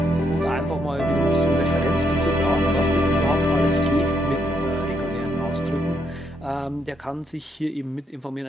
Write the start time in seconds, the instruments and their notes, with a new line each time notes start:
Already playing: double bass section E1, cello section E2, grand piano B2 G3 E4 D5, french horn section G3 D4, violin section D4, viola section B4
0.19 grand piano G4
0.39 clarinet G4, oboe D5
0.59 grand piano D5
0.97 double bass section E1, cello section E2, grand piano E2 E5, french horn section G3 D4, viola section G3 D4, clarinet G4, violin section B4 E5, oboe D5
1.05 grand piano E3
1.12 grand piano G3
1.19 grand piano E4
1.26 grand piano D5
1.33 grand piano E5